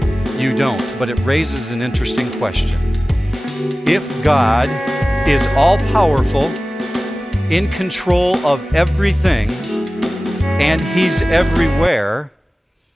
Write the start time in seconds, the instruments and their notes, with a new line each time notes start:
Already playing: tine electric piano A3 E4 F#4 G#4, string machine A3 F#5 E6
0.02 fingered electric bass F#1, cello A3, string machine G#5, kick, ride
0.26 snare
0.39 tine electric piano A3 E4 F#4 A4, ride
0.64 snare
0.79 snare, ride
1.17 fingered electric bass F#2, ride
1.41 fingered electric bass C#2
1.56 ride
1.91 tine electric piano A3 E4, kick, ride
1.96 tine electric piano F#4 A4
2.18 snare
2.33 ride
2.56 fingered electric bass E1
2.71 ride
2.94 ride
3.09 fingered electric bass G1, string machine B4 D6, kick, ride
3.33 snare
3.44 tine electric piano D3 B3, open hi-hat
3.50 tine electric piano F#4 G4
3.71 ride
3.86 snare, ride
4.10 snare
4.25 fingered electric bass G2, cello B3, ride
4.48 fingered electric bass D2
4.64 cello C#4, ride
4.87 snare
5.02 fingered electric bass G1, kick, ride
5.25 fingered electric bass G1, snare
5.40 snare, ride
5.78 cello A3, tine electric piano B3 D4 F#4, ride
5.82 tine electric piano G4
6.17 fingered electric bass G1, cello A3, kick, ride
6.41 snare
6.56 ride
6.80 snare
6.94 snare, ride
7.33 fingered electric bass G2, ride
7.56 fingered electric bass D2
7.71 ride
8.10 kick, ride
8.34 snare
8.48 ride
8.72 fingered electric bass D2
8.87 ride
9.10 ride
9.24 fingered electric bass F#1, string machine F#3 G#5 E6, kick, ride
9.49 snare
9.60 tine electric piano A3 E4, open hi-hat
9.66 tine electric piano F#4 G#4
9.87 ride
10.02 snare, ride
10.26 snare
10.40 fingered electric bass F#2, cello C#4, ride
10.64 fingered electric bass C#2
10.79 cello E4, ride
11.02 snare
11.17 fingered electric bass F#1, kick, ride
11.40 fingered electric bass F#1, snare
11.55 cello C#4, snare, ride